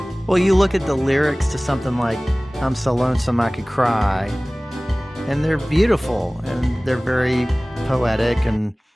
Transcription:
0.10 A1, closed hi-hat
0.35 A3 C#4 E4 G4 C#5, closed hi-hat, tambourine
0.53 B1 E3 C#4 E4, kick, cross-stick, closed hi-hat
0.79 C#2 A3 C#4 E4 G4 C#5, closed hi-hat, tambourine
0.96 E2 G3 E4 G4, closed hi-hat
1.23 A3 C#4 E4 F#4 G4 A4 C#5, closed hi-hat, tambourine
1.40 C#2, kick, cross-stick, closed hi-hat
1.67 A3 C#4 E4 F#4 G4 A4 C#5, closed hi-hat, tambourine
1.84 D2, closed hi-hat
2.10 A3 D4 F#4 A4 D5, closed hi-hat, tambourine
2.27 C2, kick, cross-stick, closed hi-hat
2.53 B1 A3 D4 F#4 A4 D5, closed hi-hat, tambourine
2.71 A1, closed hi-hat
2.97 A3 D4 F#4 A4 D5, closed hi-hat, tambourine
3.14 F#1, kick, cross-stick, closed hi-hat
3.40 A3 D4 F#4 A4 D5, closed hi-hat, tambourine
3.58 G1 B3 G4 B4, closed hi-hat
3.84 B3 D4 G4 B4, closed hi-hat, tambourine
4.01 A1, kick, cross-stick, closed hi-hat
4.28 B1 B3 D4 G4 B4, closed hi-hat, tambourine
4.45 D2 D4 B4 D5, closed hi-hat
4.71 B3 D4 G4 B4, closed hi-hat, tambourine
4.89 G1, kick, cross-stick, closed hi-hat
5.15 B3 D4 G4 B4, closed hi-hat, tambourine
5.32 A1 C4 A4 C5, closed hi-hat
5.58 A3 C4 E4 F#4 A4 C5, closed hi-hat, tambourine
5.76 C2, kick, cross-stick, closed hi-hat
6.01 B1 C4 E4 A4 C5, closed hi-hat, tambourine
6.18 A1, closed hi-hat
6.45 C4 E4 A4 C5, closed hi-hat, tambourine
6.62 F#1, kick, cross-stick, closed hi-hat
6.89 C4 E4 A4 C5, closed hi-hat, tambourine
7.06 E1 G3 E4 G4, closed hi-hat
7.31 B3 E4 G4 B4, closed hi-hat, tambourine
7.49 G1, kick, cross-stick, closed hi-hat
7.75 A1 B3 E4 G4 B4, closed hi-hat, tambourine
7.93 B1 A3 E4 A4, closed hi-hat
8.18 B3 E4 G4 B4, closed hi-hat, tambourine
8.36 C2, kick, cross-stick, closed hi-hat

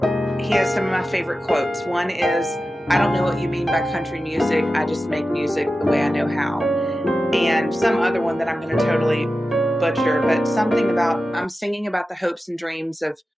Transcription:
0.02 F2 C3 G#3 A#3 D#4 G4 G#4 D#5 G5
0.52 G#4 A#4 F5
1.48 G#4 A#4 F5
2.22 A#4 D#5 G5
2.87 D2 C3
2.94 G#3 C5 F5 G#5
2.98 F4
3.67 C5 G5
4.36 G2 F3 G#3 F5
4.41 B3 G#4 B4
5.11 D4
5.30 F4
5.49 G4
5.67 G#4
5.82 G2 D3 F3
5.87 A#3 D4 G4 A#4 D5
6.60 C#4 C#5
7.04 F3 G3 C4 C5
7.33 A#3 F4 G4 A#4
7.82 A#3 F4 G4 A#4
8.72 A#2 G#3 A#3 C#5
8.76 D3 D4 A#4 B4 D5
9.51 C#4 C#5
9.97 C4 C5
10.22 A#3 D4 F4 A#4
10.71 A#3 D4 F4 A#4

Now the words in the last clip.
He has some of my favorite quotes. One is, I don't know what you mean by country music. I just make music the way I know how. And some other one that I'm going to totally butcher, but something about I'm singing about the hopes and dreams of